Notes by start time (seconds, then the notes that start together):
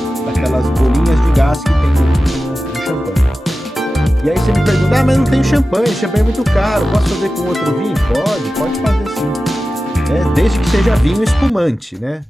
Already playing: A#3 C4 D4 F4 A4 G5 A5 D6
0.05 shaker
0.16 shaker
0.34 D2, closed hi-hat, shaker
0.45 closed hi-hat, shaker
0.64 C4 D4 F4 A4, shaker
0.76 A#1 C4 D4 F4 A4, kick, shaker
0.94 closed hi-hat, shaker
1.06 A#1, closed hi-hat, shaker
1.25 shaker
1.35 C4 D4 F4 A4, kick, snare, shaker
1.54 closed hi-hat, shaker
1.65 D2 C5 D5, kick, closed hi-hat, shaker
1.84 shaker
1.96 C4 E4 F4 A4, shaker
2.14 kick, closed hi-hat, shaker
2.23 D5, snare, closed hi-hat, shaker
2.32 C5
2.45 shaker
2.56 shaker
2.74 F5, closed hi-hat, shaker
2.86 C4 E4 F4 A4, closed hi-hat, shaker
3.05 shaker
3.16 C2, kick, shaker
3.35 closed hi-hat, shaker
3.46 snare, closed hi-hat, shaker
3.65 snare, shaker
3.76 A#3 D4 F4 A4 G5, snare, shaker
3.95 D2 G5, closed hi-hat, shaker
4.06 F4 G4 F5, kick, closed hi-hat, shaker
4.25 shaker
4.36 A#1 A#3 D4 F4 A4, snare, shaker
4.44 A#3
4.51 G5
4.55 G1 F5, closed hi-hat, shaker
4.66 snare, closed hi-hat, shaker
4.84 shaker
4.96 shaker
5.15 G1, closed hi-hat, shaker
5.26 C2, closed hi-hat, shaker
5.45 A#3 D4 F4 A4, shaker
5.56 kick, shaker
5.75 closed hi-hat, shaker
5.86 snare, closed hi-hat, shaker
6.06 shaker
6.16 A#3 D4 F4 A4, kick, snare, shaker
6.35 closed hi-hat, shaker
6.46 A1 C4 A4 D5 G5 C6, kick, closed hi-hat, shaker
6.65 shaker
6.76 C4 E4 G4 A4, shaker
6.90 A4
6.95 kick, closed hi-hat, shaker
7.06 snare, closed hi-hat, shaker
7.25 shaker
7.36 shaker
7.55 E5, closed hi-hat, shaker
7.65 C4 E4 G4 A4, closed hi-hat, shaker
7.84 shaker
7.96 G1 D5, kick, shaker
8.15 D5, closed hi-hat, shaker
8.26 snare, closed hi-hat, shaker
8.44 snare, shaker
8.55 C4 D4 F4 A4, snare, shaker
8.74 closed hi-hat, shaker
8.86 A#3 D4 A4 A5 D6, kick, closed hi-hat, shaker
9.05 A4, shaker
9.16 C4 D4 F4 A4, snare, shaker
9.35 closed hi-hat, shaker
9.46 snare, closed hi-hat, shaker
9.65 shaker
9.76 A#3, shaker
9.95 D2 A5, closed hi-hat, shaker
10.05 closed hi-hat, shaker
10.24 C4 D4 F4 A4, shaker
10.36 A#1 C4 D4 F4 A4, kick, shaker
10.54 closed hi-hat, shaker
10.66 A#1, snare, closed hi-hat, shaker
10.85 shaker
10.95 C4 D4 F4 A4, kick, snare, shaker
11.14 closed hi-hat, shaker
11.26 D2 C5 D5, kick, closed hi-hat, shaker
11.45 shaker